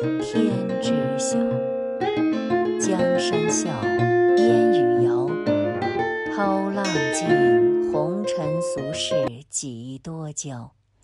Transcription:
steel-string acoustic guitar
0.01 C3 D#4
0.19 G#4
0.33 A#3 D#4
0.50 C3 C4
0.69 C4
0.83 A#3 C4
1.01 C3
1.31 A#3
1.51 C3
2.00 F2 G#4
2.17 D#4
2.31 A3 C4
2.50 F2 F4
2.65 G#4
2.80 A3 D#4
2.99 F2 C4
3.15 F4
3.31 A3 G#4
3.48 F2 D#4
3.65 C4
3.82 F4
3.98 A#2 F4
4.28 C4
4.37 D4
4.47 A#2 D4
4.96 A#2
5.28 G#3
5.46 G#2 D4
5.64 F4
5.74 G2
5.82 G4
5.95 F2
5.99 A4
6.25 D#4
6.44 F2 D#4
6.74 C4
6.84 D#4
6.94 F2 A4
7.13 G4
7.25 A3
7.29 F4
7.45 F2
7.93 F2 C5
8.24 C5
8.43 F2 C5
8.77 D#5
8.93 F2
9.11 C5
9.23 D#4

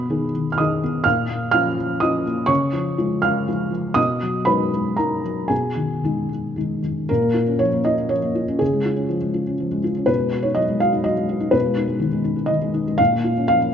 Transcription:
felt piano
Already playing: B2 B3 B4 B5
0.09 D#3 D#4 G#4
0.35 D#3
0.52 F6
0.58 D#3 D#4 G#4 D#5 D#6
0.84 B3
1.04 A#2 F5 F6
1.29 A#3
1.51 F3 C#4 F4 F5 F6
1.78 F3
2.00 F3 C#4 F4 D#5 D#6
2.25 A#3
2.46 C#3 C#5 C#6
2.73 F3
2.98 F3 G#3 F4
3.22 G#3 F5 F6
3.47 F3 G#3 F4
3.70 F3
3.94 B2 D#5 D#6
4.23 F#3
4.45 F#3 G#3 D#4 B4 B5
4.74 G#3
4.97 F#3 G#3 D#4 A#4 A#5
5.24 F#3
5.48 B2 G#4 G#5
5.76 D#3
6.03 D#3 G#3 D#4
6.29 G#3
6.56 D#3 G#3 D#4
6.83 D#3
7.09 A#2 A#4
7.22 A#3
7.34 F4
7.47 C#4
7.59 F3 C#5
7.73 A#3
7.85 F4 D#5
8.09 F3 C#5
8.23 A#3
8.35 F4
8.48 C#4
8.59 C#3 G#4
8.73 G#3
8.85 F4
8.96 C#4
9.09 F3
9.21 G#3
9.34 F4
9.47 C#4
9.60 F3
9.72 G#3
9.84 F4
9.97 C#4
10.06 B2 B4
10.18 G#3
10.32 F#4
10.43 D#4 C#5
10.55 F#3 D#5
10.68 G#3
10.80 F#4 F5
10.93 D#4
11.04 F#3 D#5
11.17 G#3
11.29 F#4
11.40 D#4
11.51 B2 B4
11.66 G#3
11.77 D#4
11.88 G#3
12.00 D#3
12.13 G#3
12.24 D#4
12.36 G#3
12.46 D#3 D#5
12.62 G#3
12.74 D#4
12.87 G#3
12.98 A#2 F5
13.12 A#3
13.24 F4
13.38 C#4
13.48 F3 F5
13.60 A#3

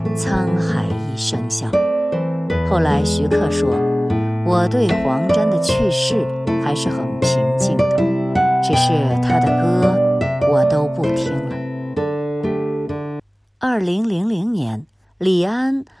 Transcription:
nylon-string guitar
Already playing: A2 E3 C4 A4
0.05 A3
0.26 C4
0.47 E3
0.69 A3
0.90 A2
1.33 A3
1.73 A3 C4 D5
2.12 E3 C5
2.50 E2 B4
2.90 G#3
3.31 G#3 D4 G#4
3.72 B2
4.10 A2
4.52 A3
4.90 A3 C4 E5
5.29 E3 D5
5.69 C3 C5
6.10 A3
6.47 A3 E4 A4
6.86 C4
7.22 C3 C5
7.60 G3
7.79 D5
7.98 G3 E4 E5
8.35 C4 F#5
8.73 B2 G5
9.11 B3
9.29 F#5
9.46 B3 D4 E5
9.82 G3 D5
10.21 C3 E5
10.41 D5
10.62 A3
11.03 A3 E4 C5
11.26 B4
11.51 C4
11.96 D3 A4
12.43 A3 G4
12.89 D3

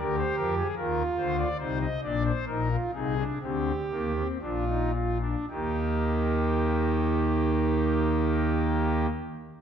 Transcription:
pipe organ
0.00 D2 D3 G4 A#4
0.18 C5
0.37 F2 F3 A#4
0.57 G#4
0.77 D#2 D#3 F4 A#4
1.18 D2 D3 C5
1.38 D5
1.59 C2 C3 D#4 C5
1.81 D#5
2.03 A#1 A#2 D4 D5
2.25 C5
2.47 A#1 A#2 D#4 A#4
2.71 F4
2.94 C2 C3 D#4 G#4
3.18 D4
3.42 D2 D3 C4 G4
3.92 D#2 D#3 A#3
4.16 C4
4.41 A#1 A#2 D4 F4
4.68 D#4
4.94 F4
5.21 D4
5.50 D#2 D#3 A#3 D#4 G4

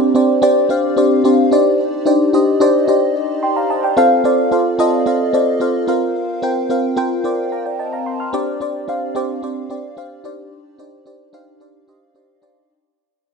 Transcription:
fm electric piano
Already playing: C4 D4 G4 C5 D5
0.15 C4 D4 G4 C5 D5
0.42 C4 D4 G4 C5 D5
0.69 C4 D4 G4 C5 F5
0.97 C4 D4 G4 C5 D5
1.24 C4 D4 G4 C5 D5
1.51 D4 D#4 G4 C5 D5
2.06 D4 D#4 G4 C5 D5
2.33 D4 D#4 G4 C5 D#5
2.60 D4 D#4 G4 C5 D5
2.87 D4 D#4 G4 C5 D5
3.43 G5 C6
3.56 F5 A#5
3.70 D#5 A5
3.84 D5 G5
3.97 C4 F4 A4 C5 F5
4.24 C4 F4 A4 C5 D5
4.51 C4 F4 A4 C5 F5
4.79 C4 F4 A4 C5 D#5
5.06 C4 F4 A4 C5 F5
5.33 C4 F4 A4 C5 D5
5.60 C4 F4 A4 C5 F5
5.87 C4 F4 A#4 C5 F5
6.42 C4 F4 A#4 C5 G5
6.70 C4 F4 A#4 C5 F5
6.96 C4 F4 A#4 C5 G5
7.24 C4 F4 A#4 C5 D5
7.52 F5 A#5
7.66 D5 G5
7.79 D#5 A5
7.93 F5 A#5
8.06 G5 C6
8.20 C6 F6
8.33 C4 D4 G4 C5 D5
8.60 C4 D4 G4 C5 D5
8.88 C4 D4 G4 C5 F5
9.15 C4 D4 G4 C5 D5
9.42 C4 D4 G4 C5 D5
9.70 C4 D4 G4 C5 D5
9.97 C4 D4 G4 C5 F5
10.24 D4 D#4 G4 C5 D5
10.78 D4 D#4 G4 C5 D5
11.06 D4 D#4 G4 C5 D5
11.33 D4 D#4 G4 C5 F5
11.60 D4 D#4 G4 C5 D5
11.87 D4 D#4 G4 C5 D#5
12.15 D4 D#4 G4 C5 D5
12.42 D4 D#4 G4 C5 D5

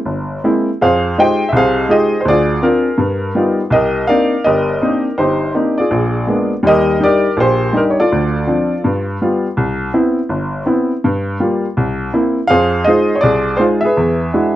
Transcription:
upright piano
0.05 G1
0.44 G#3 A#3 C4 E4
0.81 F2 G#4 C5 F5
1.18 G#3 D#4 F4 G4 C5 D#5 G5
1.49 C2 C3 E5
1.56 G#4 C5 F5
1.89 G#3 D#4 F4 G4 G#4 D#5
2.21 C5
2.25 D2 F4 G#4 D5
2.62 C4 D4 F4 A#4
2.98 G2
3.35 G3 B3 D#4 F4
3.70 C2 G4 A#4 D#5
4.07 A#3 C4 D4 D#4 A#4 D5 F5
4.44 G1 G4 A#4 D#5
4.82 A#3 C4 D4 D#4
5.18 G1 D#4 G4 C5
5.54 A#3 C4 D4 D#4
5.78 F4 G#4 D5
5.91 A#1
6.27 G#3 A#3 B3 D4
6.63 D#2 G3
6.67 G4 A#4 D#5
7.00 G3 D4 D#4 G4 D5
7.05 A#4
7.37 A#1 G4 C5
7.73 G3 D4 D#4 A#4
7.90 C#5
8.00 F4 A4 D5
8.12 D2
8.47 F3 C4 D4
8.84 G2
9.22 G3 B3 F4
9.57 C2
9.94 B3 C4 E4
10.29 G1
10.66 B3 C4 E4
11.04 G2
11.40 G3 A#3 F4
11.77 C2
12.13 A#3 C4 E4
12.47 F2 G#4 C5 F5
12.84 G#3 D#4 F4 G#4 C5 D#5
13.15 C#5
13.21 C2 G#4 D5
13.57 G#3 D#4 F4 C5
13.81 G#4 E5
13.85 B4
13.97 E2
14.34 G#3 D4 E4 F#4

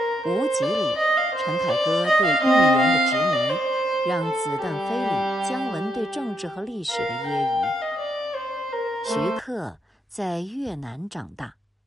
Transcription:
violin
Already playing: A#4
0.26 C5
0.63 D5
0.97 D#5
1.17 F5
1.35 C5
1.70 D5
2.07 D#5
2.25 F5
2.42 C4 D#5
2.79 F5
3.14 D#5
3.33 D5
3.50 C5
4.23 A4
4.61 G3 G4
6.90 A#4 F5
7.27 G5
7.63 F5
7.82 D#5
7.99 D5
8.34 C5
8.72 A#4
9.07 A3 C5

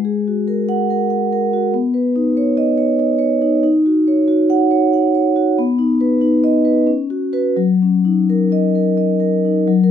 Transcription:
vibraphone
Already playing: G#3
0.05 G#4
0.28 F#4
0.48 A#4
0.69 F#5
0.90 A#4
1.10 F#5
1.33 A#4
1.53 F#4
1.74 B3
1.94 B4
2.16 D#4
2.37 C#5
2.57 D#5
2.78 C#5
2.99 D#5
3.19 C#5
3.42 D#4
3.63 D#4
3.86 F#4
4.08 C#5
4.28 F#4
4.50 F#5
4.71 C#5
4.93 F#5
5.15 C#5
5.36 F#4
5.59 B3
5.79 D#4
6.01 B4
6.21 D#4
6.44 D#5
6.65 B4
6.87 C#4
7.10 F#4
7.33 F#4 B4
7.56 F#3
7.82 C#4
8.05 D#4
8.30 A#4
8.52 D#5
8.75 A#4
8.97 D#5
9.20 A#4
9.45 D#4
9.67 F#3
9.84 A#4

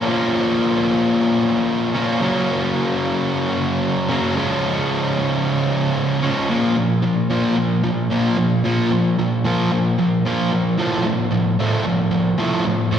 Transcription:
distorted electric guitar
0.07 A#2 F3 A#3 C#4
1.95 A#2 F3 A#3 C#4
2.21 F#2 C#3 F#3 A#3 C#4
4.08 F#2 C#3 F#3 A#3 C#4
4.35 C#3 F3 G#3 C#4
6.23 C#3 F3 G#3 C#4
6.50 A#2 F3 A#3
6.76 A#2 F3
7.03 A#2 F3
7.30 A#2 F3 A#3
7.57 A#2 F3
7.84 A#2 F3
8.10 A#2 F3 A#3
8.37 A#2 F3
8.64 A#2 F3 A#3
8.92 A#2 F3
9.19 A#2 F3
9.45 A#2 F3 A#3
9.72 A#2 F3
9.98 A#2 F3
10.25 A#2 F3 A#3
10.52 A#2 F3
10.78 A2 F3 A3
11.06 A2 F3
11.31 A2 F3
11.59 A2 F3 A3
11.85 A2 F3
12.11 A2 F3
12.38 A2 F3 A3
12.65 A2 F3
12.91 A2 F3 A3

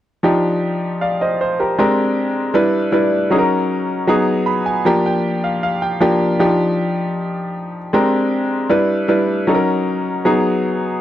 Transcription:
grand piano
0.23 F3 D4 D#4 G4
1.01 D5 F5
1.21 C5 D#5
1.41 C5
1.60 G4 A#4
1.78 G#3 C4 D4 G4 A#4
2.54 G3 D4 E4 B4
2.92 G3 D4 E4 B4
3.30 F#3 C#4 D#4 G#4
3.38 A#4
4.07 F#3 B3 D#4 G#4
4.46 B5
4.66 G#5
4.85 F3 A#3 D4 G4 A#5
5.06 G5
5.44 F5
5.63 F5
5.82 G5
6.00 F3 A#3 D4 G4
6.39 F3 D4 D#4 G4
7.93 G#3 C4 D4 G4 A#4
8.69 G3 D4 E4 B4
9.08 G3 D4 E4 B4
9.47 F#3 C#4 D#4 A4
9.55 A#4
10.25 F#3 B3 D#4 G#4

